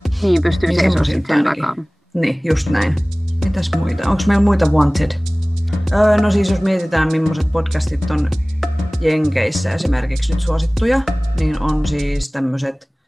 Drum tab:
SH |xxxxxxxx--------|x-xxxxxxxxxxx-xx|x-xxxxxxxxxxx-xx|x-xxxxxxxxxxx-xx|
SD |----------------|--------o-------|--------o-------|--------o-------|
CG |---O------------|-O----O----O----|O----O----O----O|----O----O----O-|
BD |o--o--o---------|o--o--o---o-----|o-----o---o--o--|o--o--o---o-----|

SH |x-xxxxxxxxxxx-xx|
SD |--------o-------|
CG |---O----O----O--|
BD |o-----o---o--o--|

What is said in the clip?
Niin, pystyy niin seisomaan sen takaa. Niin, just näin. Mitäs muita? Onko meillä muita wanted? Öö, no siis jos mietitään, millaiset podcastit on Jenkeissä esimerkiksi nyt suosittuja, niin on siis tämmöiset